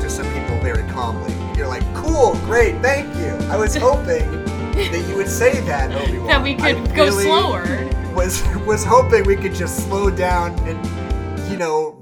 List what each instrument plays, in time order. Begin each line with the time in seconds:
Already playing: analog synth bass D2, grand piano D3 A3 C4 F4 G4, alto saxophone G4, analog synth pad A4 D5 F5 C6
0.09 clean electric guitar A3 C4 F4 A4
0.22 analog synth bass D2, alto saxophone A4, snare, tambourine
0.35 grand piano D3 A3 C4 G4, clean electric guitar A3 C4 F4 A4
0.48 analog synth bass E2, mid tom, tambourine
0.61 muted clean electric guitar stroke, floor tom
0.74 analog synth bass F2, grand piano F3 A3 C4 G4, alto saxophone G4, analog synth pad A4 G5 A5 C6, muted clean electric guitar stroke, kick, closed hi-hat
0.88 clean electric guitar G3 C4 F4 A4, closed hi-hat
1.01 analog synth bass F2, clean electric guitar G3 C4 F4 A4, closed hi-hat
1.14 grand piano F3 A3 C4 G4, muted clean electric guitar stroke
1.28 analog synth bass F2, muted clean electric guitar stroke, snare, closed hi-hat
1.41 clean electric guitar G3 C4 F4 A4
1.54 analog synth bass F2, grand piano F3 A3 C4 F4, alto saxophone G4, muted clean electric guitar stroke, kick, closed hi-hat
1.67 muted clean electric guitar stroke
1.81 analog synth bass F2, clean electric guitar G3 C4 F4 A4, alto saxophone F4, kick, closed hi-hat
1.94 muted clean electric guitar stroke
2.07 analog synth bass G2, grand piano F3 A3 C4 G4, alto saxophone E4, muted clean electric guitar stroke, kick, closed hi-hat
2.20 clean electric guitar G3 C4 F4 A4
2.34 analog synth bass F2, snare, closed hi-hat
2.47 grand piano F3 A3 C4 G4, clean electric guitar G3 C4 F4 A4
2.60 analog synth bass F2, grand piano D3 G3 A#3 G4, analog synth pad A#3 D5 D6, kick, closed hi-hat
2.74 muted clean electric guitar stroke
2.87 alto saxophone D4, muted clean electric guitar stroke, closed hi-hat
3.00 clean electric guitar A#3 D4 G4 A#4
3.14 analog synth bass F2, clean electric guitar A#3 D4 G4 A#4, closed hi-hat
3.26 grand piano D3 G3 A#3 G4, muted clean electric guitar stroke
3.40 analog synth bass F2, muted clean electric guitar stroke, snare, closed hi-hat
3.53 clean electric guitar A#3 D4 G4 A#4
3.66 analog synth bass F2, grand piano D3 G3 A#3 G4, alto saxophone C4, muted clean electric guitar stroke, kick, closed hi-hat
3.79 muted clean electric guitar stroke
3.93 analog synth bass F2, clean electric guitar A#3 D4 G4 A#4, alto saxophone D4, kick, closed hi-hat
4.07 muted clean electric guitar stroke
4.19 analog synth bass E2, grand piano D3 G3 A#3 G4, alto saxophone G4, muted clean electric guitar stroke, kick, closed hi-hat
4.33 clean electric guitar A#3 D4 G4 A#4
4.46 analog synth bass F2, alto saxophone A4, muted clean electric guitar stroke, snare, closed hi-hat
4.58 grand piano D3 G3 A#3 A#4, clean electric guitar A#3 D4 G4 A#4
4.72 analog synth bass F2, grand piano D3 A#3 C4 F4, analog synth pad C6, muted clean electric guitar stroke, kick, closed hi-hat
4.85 muted clean electric guitar stroke
4.99 alto saxophone G4, muted clean electric guitar stroke, closed hi-hat
5.12 clean electric guitar F3 C4 D4 A#4, closed hi-hat
5.26 analog synth bass F2, clean electric guitar F3 C4 D4 A#4, closed hi-hat
5.38 grand piano D3 A#3 C4 E4, muted clean electric guitar stroke
5.52 analog synth bass F2, muted clean electric guitar stroke, snare, closed hi-hat
5.66 clean electric guitar F3 C4 D4 A#4
5.79 analog synth bass F2, grand piano D3 A#3 C4 F4, alto saxophone G4, kick, closed hi-hat
5.93 muted clean electric guitar stroke
6.06 analog synth bass F2, clean electric guitar F3 C4 D4 A#4, alto saxophone F4, kick, closed hi-hat
6.19 muted clean electric guitar stroke
6.31 analog synth bass F2, grand piano D3 A#3 C4 F4, alto saxophone F4, muted clean electric guitar stroke, kick, closed hi-hat
6.45 clean electric guitar F3 C4 D4 A#4
6.58 analog synth bass F2, muted clean electric guitar stroke, snare, closed hi-hat
6.71 grand piano D3 A#3 C4 G4, clean electric guitar F3 C4 D4 A#4
6.84 analog synth bass F2, grand piano F3 G3 C4 G4, analog synth pad G4 C5, kick, closed hi-hat
6.98 muted clean electric guitar stroke
7.11 alto saxophone G4, muted clean electric guitar stroke, closed hi-hat
7.25 clean electric guitar C4 F4 G4 C5, closed hi-hat
7.38 analog synth bass F2, clean electric guitar C4 F4 G4 C5, closed hi-hat
7.51 grand piano F3 G3 C4 E4, muted clean electric guitar stroke
7.65 analog synth bass F2, muted clean electric guitar stroke, snare, closed hi-hat
7.78 clean electric guitar C4 F4 G4 C5
7.91 analog synth bass F2, grand piano F3 G3 C4 G4, alto saxophone G4, muted clean electric guitar stroke, kick, closed hi-hat
8.04 muted clean electric guitar stroke, closed hi-hat
8.18 analog synth bass F2, clean electric guitar C4 F4 G4 C5, alto saxophone G4, kick, closed hi-hat
8.31 muted clean electric guitar stroke
8.44 analog synth bass E2, grand piano F3 G3 C4 G4, alto saxophone G4, muted clean electric guitar stroke, kick, closed hi-hat
8.53 alto saxophone F4
8.58 clean electric guitar C4 F4 G4 C5, alto saxophone G4
8.71 analog synth bass F2, alto saxophone A4, muted clean electric guitar stroke, high tom
8.84 grand piano F3 G3 C4 G4, clean electric guitar C4 F4 G4 C5, mid tom
8.98 analog synth bass F2, muted clean electric guitar stroke, mid tom
9.11 muted clean electric guitar stroke, floor tom
9.24 analog synth bass F2, grand piano F3 A3 C4 G4, alto saxophone G4, analog synth pad A4 G5, muted clean electric guitar stroke, kick, closed hi-hat
9.37 clean electric guitar G3 C4 F4 A4
9.51 analog synth bass F2, clean electric guitar G3 C4 F4 A4, closed hi-hat
9.64 grand piano F3 A3 C4 G4, muted clean electric guitar stroke
9.77 analog synth bass F2, muted clean electric guitar stroke, snare, closed hi-hat
9.91 clean electric guitar G3 C4 F4 A4
10.04 analog synth bass F2, grand piano F3 A3 C4 A4, alto saxophone G4, muted clean electric guitar stroke, kick, closed hi-hat
10.18 muted clean electric guitar stroke, closed hi-hat
10.31 analog synth bass F2, clean electric guitar G3 C4 F4 A4, alto saxophone F4, kick, closed hi-hat
10.44 muted clean electric guitar stroke
10.51 alto saxophone F4
10.57 analog synth bass G2, grand piano F3 A3 C4 A4, alto saxophone E4, muted clean electric guitar stroke, kick, closed hi-hat
10.70 clean electric guitar G3 C4 F4 A4
10.84 analog synth bass F2, snare, closed hi-hat
10.97 grand piano F3 A3 C4 G4, clean electric guitar G3 C4 F4 A4
11.10 analog synth bass F2, grand piano D3 G3 A#3 G4, analog synth pad A#3 D5 D6, muted clean electric guitar stroke, kick, closed hi-hat
11.24 muted clean electric guitar stroke
11.37 alto saxophone D4, muted clean electric guitar stroke, closed hi-hat
11.50 clean electric guitar A#3 D4 G4 A#4